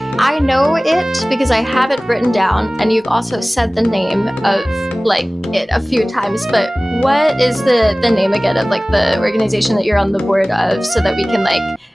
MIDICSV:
0, 0, Header, 1, 6, 480
1, 0, Start_track
1, 0, Tempo, 531915
1, 358, Time_signature, 2, 2, 24, 8
1, 5638, Tempo, 526316
1, 10667, End_track
2, 0, Start_track
2, 0, Title_t, "Trumpet"
2, 0, Program_c, 0, 56
2, 0, Note_on_c, 0, 69, 85
2, 141, Note_on_c, 0, 70, 81
2, 155, Note_off_c, 0, 69, 0
2, 374, Note_on_c, 0, 72, 75
2, 387, Note_off_c, 0, 70, 0
2, 449, Note_on_c, 0, 73, 67
2, 463, Note_off_c, 0, 72, 0
2, 522, Note_on_c, 0, 72, 81
2, 536, Note_off_c, 0, 73, 0
2, 595, Note_on_c, 0, 73, 78
2, 609, Note_off_c, 0, 72, 0
2, 669, Note_on_c, 0, 72, 73
2, 682, Note_off_c, 0, 73, 0
2, 760, Note_on_c, 0, 73, 84
2, 774, Note_off_c, 0, 72, 0
2, 831, Note_on_c, 0, 72, 106
2, 845, Note_off_c, 0, 73, 0
2, 1090, Note_off_c, 0, 72, 0
2, 1096, Note_on_c, 0, 69, 87
2, 1437, Note_off_c, 0, 69, 0
2, 1474, Note_on_c, 0, 72, 87
2, 1689, Note_off_c, 0, 72, 0
2, 1706, Note_on_c, 0, 70, 79
2, 1799, Note_on_c, 0, 66, 81
2, 1812, Note_off_c, 0, 70, 0
2, 2043, Note_on_c, 0, 69, 73
2, 2056, Note_off_c, 0, 66, 0
2, 2283, Note_off_c, 0, 69, 0
2, 2292, Note_on_c, 0, 70, 77
2, 2734, Note_off_c, 0, 70, 0
2, 3497, Note_on_c, 0, 69, 65
2, 3523, Note_on_c, 0, 66, 53
2, 3537, Note_off_c, 0, 69, 0
2, 3555, Note_on_c, 0, 69, 61
2, 3569, Note_off_c, 0, 66, 0
2, 3629, Note_on_c, 0, 70, 85
2, 3643, Note_off_c, 0, 69, 0
2, 3964, Note_off_c, 0, 70, 0
2, 3969, Note_on_c, 0, 69, 80
2, 4090, Note_off_c, 0, 69, 0
2, 4100, Note_on_c, 0, 73, 79
2, 4205, Note_on_c, 0, 72, 86
2, 4218, Note_off_c, 0, 73, 0
2, 4442, Note_off_c, 0, 72, 0
2, 5650, Note_on_c, 0, 73, 88
2, 5793, Note_on_c, 0, 75, 102
2, 5807, Note_off_c, 0, 73, 0
2, 5893, Note_on_c, 0, 77, 88
2, 5907, Note_off_c, 0, 75, 0
2, 6124, Note_on_c, 0, 78, 100
2, 6138, Note_off_c, 0, 77, 0
2, 6353, Note_off_c, 0, 78, 0
2, 6359, Note_on_c, 0, 77, 88
2, 6806, Note_off_c, 0, 77, 0
2, 6841, Note_on_c, 0, 73, 83
2, 7083, Note_off_c, 0, 73, 0
2, 7083, Note_on_c, 0, 73, 80
2, 7183, Note_off_c, 0, 73, 0
2, 7183, Note_on_c, 0, 72, 80
2, 7454, Note_on_c, 0, 70, 96
2, 7467, Note_off_c, 0, 72, 0
2, 7798, Note_off_c, 0, 70, 0
2, 7803, Note_on_c, 0, 69, 87
2, 8150, Note_off_c, 0, 69, 0
2, 8180, Note_on_c, 0, 70, 82
2, 8196, Note_on_c, 0, 69, 63
2, 8209, Note_off_c, 0, 70, 0
2, 8236, Note_on_c, 0, 70, 78
2, 8249, Note_off_c, 0, 69, 0
2, 8285, Note_off_c, 0, 70, 0
2, 8301, Note_on_c, 0, 72, 67
2, 8515, Note_off_c, 0, 72, 0
2, 9738, Note_on_c, 0, 75, 87
2, 9874, Note_on_c, 0, 77, 104
2, 9888, Note_off_c, 0, 75, 0
2, 9984, Note_on_c, 0, 78, 94
2, 9998, Note_off_c, 0, 77, 0
2, 10210, Note_off_c, 0, 78, 0
2, 10226, Note_on_c, 0, 77, 107
2, 10657, Note_off_c, 0, 77, 0
2, 10667, End_track
3, 0, Start_track
3, 0, Title_t, "French horn"
3, 0, Program_c, 1, 60
3, 102, Note_on_c, 1, 57, 60
3, 201, Note_off_c, 1, 57, 0
3, 574, Note_on_c, 1, 57, 67
3, 676, Note_off_c, 1, 57, 0
3, 1071, Note_on_c, 1, 57, 66
3, 1169, Note_off_c, 1, 57, 0
3, 1553, Note_on_c, 1, 58, 70
3, 1651, Note_off_c, 1, 58, 0
3, 2043, Note_on_c, 1, 58, 69
3, 2139, Note_off_c, 1, 58, 0
3, 2531, Note_on_c, 1, 58, 60
3, 2626, Note_off_c, 1, 58, 0
3, 3009, Note_on_c, 1, 58, 59
3, 3104, Note_off_c, 1, 58, 0
3, 3491, Note_on_c, 1, 57, 61
3, 3585, Note_off_c, 1, 57, 0
3, 3983, Note_on_c, 1, 57, 64
3, 4075, Note_off_c, 1, 57, 0
3, 4444, Note_on_c, 1, 57, 77
3, 4539, Note_off_c, 1, 57, 0
3, 4923, Note_on_c, 1, 57, 67
3, 5018, Note_off_c, 1, 57, 0
3, 5399, Note_on_c, 1, 58, 67
3, 5494, Note_off_c, 1, 58, 0
3, 5878, Note_on_c, 1, 58, 63
3, 5974, Note_off_c, 1, 58, 0
3, 6364, Note_on_c, 1, 57, 63
3, 6459, Note_off_c, 1, 57, 0
3, 6831, Note_on_c, 1, 57, 54
3, 6929, Note_off_c, 1, 57, 0
3, 7302, Note_on_c, 1, 57, 61
3, 7402, Note_off_c, 1, 57, 0
3, 7798, Note_on_c, 1, 57, 59
3, 7894, Note_off_c, 1, 57, 0
3, 8269, Note_on_c, 1, 57, 79
3, 8367, Note_off_c, 1, 57, 0
3, 8763, Note_on_c, 1, 57, 78
3, 8858, Note_off_c, 1, 57, 0
3, 9242, Note_on_c, 1, 58, 74
3, 9337, Note_off_c, 1, 58, 0
3, 9727, Note_on_c, 1, 58, 65
3, 9821, Note_off_c, 1, 58, 0
3, 10189, Note_on_c, 1, 58, 64
3, 10286, Note_off_c, 1, 58, 0
3, 10667, End_track
4, 0, Start_track
4, 0, Title_t, "Euphonium"
4, 0, Program_c, 2, 58
4, 123, Note_on_c, 2, 53, 54
4, 218, Note_off_c, 2, 53, 0
4, 606, Note_on_c, 2, 53, 67
4, 701, Note_off_c, 2, 53, 0
4, 1086, Note_on_c, 2, 53, 53
4, 1181, Note_off_c, 2, 53, 0
4, 1558, Note_on_c, 2, 54, 68
4, 1654, Note_off_c, 2, 54, 0
4, 2035, Note_on_c, 2, 54, 54
4, 2133, Note_off_c, 2, 54, 0
4, 2519, Note_on_c, 2, 54, 57
4, 2616, Note_off_c, 2, 54, 0
4, 3011, Note_on_c, 2, 54, 51
4, 3105, Note_off_c, 2, 54, 0
4, 3488, Note_on_c, 2, 53, 59
4, 3583, Note_off_c, 2, 53, 0
4, 3968, Note_on_c, 2, 53, 63
4, 4062, Note_off_c, 2, 53, 0
4, 4447, Note_on_c, 2, 53, 63
4, 4541, Note_off_c, 2, 53, 0
4, 4918, Note_on_c, 2, 53, 62
4, 5014, Note_off_c, 2, 53, 0
4, 5401, Note_on_c, 2, 54, 68
4, 5495, Note_off_c, 2, 54, 0
4, 5873, Note_on_c, 2, 54, 62
4, 5970, Note_off_c, 2, 54, 0
4, 6360, Note_on_c, 2, 53, 51
4, 6456, Note_off_c, 2, 53, 0
4, 6843, Note_on_c, 2, 53, 55
4, 6939, Note_off_c, 2, 53, 0
4, 7315, Note_on_c, 2, 53, 55
4, 7412, Note_off_c, 2, 53, 0
4, 7805, Note_on_c, 2, 53, 56
4, 7900, Note_off_c, 2, 53, 0
4, 8271, Note_on_c, 2, 53, 71
4, 8369, Note_off_c, 2, 53, 0
4, 8761, Note_on_c, 2, 53, 60
4, 8857, Note_off_c, 2, 53, 0
4, 9233, Note_on_c, 2, 54, 66
4, 9331, Note_off_c, 2, 54, 0
4, 9723, Note_on_c, 2, 54, 58
4, 9818, Note_off_c, 2, 54, 0
4, 10200, Note_on_c, 2, 54, 59
4, 10296, Note_off_c, 2, 54, 0
4, 10667, End_track
5, 0, Start_track
5, 0, Title_t, "Tuba"
5, 0, Program_c, 3, 58
5, 0, Note_on_c, 3, 36, 88
5, 147, Note_off_c, 3, 36, 0
5, 356, Note_on_c, 3, 41, 80
5, 621, Note_off_c, 3, 41, 0
5, 843, Note_on_c, 3, 41, 93
5, 1107, Note_off_c, 3, 41, 0
5, 1316, Note_on_c, 3, 39, 94
5, 1582, Note_off_c, 3, 39, 0
5, 1793, Note_on_c, 3, 34, 83
5, 2060, Note_off_c, 3, 34, 0
5, 2283, Note_on_c, 3, 39, 97
5, 2547, Note_off_c, 3, 39, 0
5, 2755, Note_on_c, 3, 34, 91
5, 3021, Note_off_c, 3, 34, 0
5, 3233, Note_on_c, 3, 41, 86
5, 3499, Note_off_c, 3, 41, 0
5, 3716, Note_on_c, 3, 36, 89
5, 3981, Note_off_c, 3, 36, 0
5, 4199, Note_on_c, 3, 41, 82
5, 4463, Note_off_c, 3, 41, 0
5, 4684, Note_on_c, 3, 41, 101
5, 4946, Note_off_c, 3, 41, 0
5, 5160, Note_on_c, 3, 39, 91
5, 5422, Note_off_c, 3, 39, 0
5, 5634, Note_on_c, 3, 34, 88
5, 5899, Note_off_c, 3, 34, 0
5, 6115, Note_on_c, 3, 41, 99
5, 6381, Note_off_c, 3, 41, 0
5, 6595, Note_on_c, 3, 36, 99
5, 6861, Note_off_c, 3, 36, 0
5, 7079, Note_on_c, 3, 41, 83
5, 7344, Note_off_c, 3, 41, 0
5, 7556, Note_on_c, 3, 36, 100
5, 7822, Note_off_c, 3, 36, 0
5, 8040, Note_on_c, 3, 41, 88
5, 8304, Note_off_c, 3, 41, 0
5, 8521, Note_on_c, 3, 36, 109
5, 8785, Note_off_c, 3, 36, 0
5, 9002, Note_on_c, 3, 39, 92
5, 9265, Note_off_c, 3, 39, 0
5, 9478, Note_on_c, 3, 34, 92
5, 9741, Note_off_c, 3, 34, 0
5, 9958, Note_on_c, 3, 39, 97
5, 10221, Note_off_c, 3, 39, 0
5, 10436, Note_on_c, 3, 39, 85
5, 10667, Note_off_c, 3, 39, 0
5, 10667, End_track
6, 0, Start_track
6, 0, Title_t, "Davul"
6, 116, Note_on_c, 9, 37, 78
6, 206, Note_off_c, 9, 37, 0
6, 253, Note_on_c, 9, 37, 28
6, 343, Note_off_c, 9, 37, 0
6, 354, Note_on_c, 9, 43, 102
6, 445, Note_off_c, 9, 43, 0
6, 495, Note_on_c, 9, 37, 26
6, 585, Note_off_c, 9, 37, 0
6, 588, Note_on_c, 9, 37, 73
6, 678, Note_off_c, 9, 37, 0
6, 730, Note_on_c, 9, 37, 23
6, 820, Note_off_c, 9, 37, 0
6, 830, Note_on_c, 9, 37, 82
6, 920, Note_off_c, 9, 37, 0
6, 1073, Note_on_c, 9, 37, 71
6, 1163, Note_off_c, 9, 37, 0
6, 1203, Note_on_c, 9, 37, 26
6, 1293, Note_off_c, 9, 37, 0
6, 1305, Note_on_c, 9, 43, 94
6, 1395, Note_off_c, 9, 43, 0
6, 1443, Note_on_c, 9, 37, 24
6, 1534, Note_off_c, 9, 37, 0
6, 1558, Note_on_c, 9, 37, 73
6, 1648, Note_off_c, 9, 37, 0
6, 1690, Note_on_c, 9, 37, 26
6, 1780, Note_off_c, 9, 37, 0
6, 1784, Note_on_c, 9, 37, 72
6, 1874, Note_off_c, 9, 37, 0
6, 2026, Note_on_c, 9, 37, 71
6, 2116, Note_off_c, 9, 37, 0
6, 2158, Note_on_c, 9, 37, 26
6, 2248, Note_off_c, 9, 37, 0
6, 2264, Note_on_c, 9, 43, 98
6, 2355, Note_off_c, 9, 43, 0
6, 2516, Note_on_c, 9, 37, 62
6, 2606, Note_off_c, 9, 37, 0
6, 2654, Note_on_c, 9, 37, 20
6, 2744, Note_off_c, 9, 37, 0
6, 2749, Note_on_c, 9, 37, 65
6, 2840, Note_off_c, 9, 37, 0
6, 2983, Note_on_c, 9, 37, 53
6, 3074, Note_off_c, 9, 37, 0
6, 3122, Note_on_c, 9, 37, 22
6, 3212, Note_off_c, 9, 37, 0
6, 3225, Note_on_c, 9, 43, 80
6, 3316, Note_off_c, 9, 43, 0
6, 3369, Note_on_c, 9, 37, 24
6, 3460, Note_off_c, 9, 37, 0
6, 3473, Note_on_c, 9, 37, 66
6, 3564, Note_off_c, 9, 37, 0
6, 3601, Note_on_c, 9, 37, 19
6, 3691, Note_off_c, 9, 37, 0
6, 3703, Note_on_c, 9, 37, 66
6, 3793, Note_off_c, 9, 37, 0
6, 3945, Note_on_c, 9, 37, 78
6, 4035, Note_off_c, 9, 37, 0
6, 4085, Note_on_c, 9, 37, 31
6, 4175, Note_off_c, 9, 37, 0
6, 4195, Note_on_c, 9, 43, 92
6, 4285, Note_off_c, 9, 43, 0
6, 4329, Note_on_c, 9, 37, 27
6, 4420, Note_off_c, 9, 37, 0
6, 4433, Note_on_c, 9, 37, 76
6, 4524, Note_off_c, 9, 37, 0
6, 4576, Note_on_c, 9, 37, 22
6, 4667, Note_off_c, 9, 37, 0
6, 4682, Note_on_c, 9, 37, 74
6, 4773, Note_off_c, 9, 37, 0
6, 4909, Note_on_c, 9, 37, 71
6, 4999, Note_off_c, 9, 37, 0
6, 5149, Note_on_c, 9, 43, 95
6, 5240, Note_off_c, 9, 43, 0
6, 5286, Note_on_c, 9, 37, 27
6, 5376, Note_off_c, 9, 37, 0
6, 5386, Note_on_c, 9, 37, 73
6, 5476, Note_off_c, 9, 37, 0
6, 5510, Note_on_c, 9, 37, 21
6, 5600, Note_off_c, 9, 37, 0
6, 5625, Note_on_c, 9, 37, 72
6, 5716, Note_off_c, 9, 37, 0
6, 5862, Note_on_c, 9, 37, 77
6, 5954, Note_off_c, 9, 37, 0
6, 5993, Note_on_c, 9, 37, 30
6, 6084, Note_off_c, 9, 37, 0
6, 6103, Note_on_c, 9, 43, 99
6, 6194, Note_off_c, 9, 43, 0
6, 6349, Note_on_c, 9, 37, 72
6, 6440, Note_off_c, 9, 37, 0
6, 6589, Note_on_c, 9, 37, 68
6, 6680, Note_off_c, 9, 37, 0
6, 6825, Note_on_c, 9, 37, 63
6, 6916, Note_off_c, 9, 37, 0
6, 6969, Note_on_c, 9, 37, 25
6, 7060, Note_off_c, 9, 37, 0
6, 7072, Note_on_c, 9, 43, 82
6, 7164, Note_off_c, 9, 43, 0
6, 7213, Note_on_c, 9, 37, 27
6, 7304, Note_off_c, 9, 37, 0
6, 7319, Note_on_c, 9, 37, 71
6, 7410, Note_off_c, 9, 37, 0
6, 7445, Note_on_c, 9, 37, 25
6, 7536, Note_off_c, 9, 37, 0
6, 7550, Note_on_c, 9, 37, 78
6, 7641, Note_off_c, 9, 37, 0
6, 7798, Note_on_c, 9, 37, 70
6, 7889, Note_off_c, 9, 37, 0
6, 7933, Note_on_c, 9, 37, 26
6, 8024, Note_off_c, 9, 37, 0
6, 8039, Note_on_c, 9, 43, 92
6, 8130, Note_off_c, 9, 43, 0
6, 8164, Note_on_c, 9, 37, 29
6, 8255, Note_off_c, 9, 37, 0
6, 8265, Note_on_c, 9, 37, 82
6, 8356, Note_off_c, 9, 37, 0
6, 8401, Note_on_c, 9, 37, 28
6, 8492, Note_off_c, 9, 37, 0
6, 8508, Note_on_c, 9, 37, 81
6, 8599, Note_off_c, 9, 37, 0
6, 8741, Note_on_c, 9, 37, 80
6, 8832, Note_off_c, 9, 37, 0
6, 8884, Note_on_c, 9, 37, 31
6, 8975, Note_off_c, 9, 37, 0
6, 8986, Note_on_c, 9, 43, 99
6, 9077, Note_off_c, 9, 43, 0
6, 9135, Note_on_c, 9, 37, 32
6, 9226, Note_off_c, 9, 37, 0
6, 9236, Note_on_c, 9, 37, 81
6, 9327, Note_off_c, 9, 37, 0
6, 9368, Note_on_c, 9, 37, 27
6, 9459, Note_off_c, 9, 37, 0
6, 9463, Note_on_c, 9, 37, 78
6, 9554, Note_off_c, 9, 37, 0
6, 9709, Note_on_c, 9, 37, 77
6, 9800, Note_off_c, 9, 37, 0
6, 9833, Note_on_c, 9, 37, 25
6, 9924, Note_off_c, 9, 37, 0
6, 9943, Note_on_c, 9, 43, 100
6, 10034, Note_off_c, 9, 43, 0
6, 10086, Note_on_c, 9, 37, 27
6, 10177, Note_off_c, 9, 37, 0
6, 10187, Note_on_c, 9, 37, 70
6, 10279, Note_off_c, 9, 37, 0
6, 10431, Note_on_c, 9, 37, 77
6, 10522, Note_off_c, 9, 37, 0
6, 10569, Note_on_c, 9, 37, 29
6, 10660, Note_off_c, 9, 37, 0
6, 10667, End_track
0, 0, End_of_file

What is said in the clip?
I know it because I have it written down and you've also said the name of like it a few times but what is the the name again of like the organization that you're on the board of so that we can like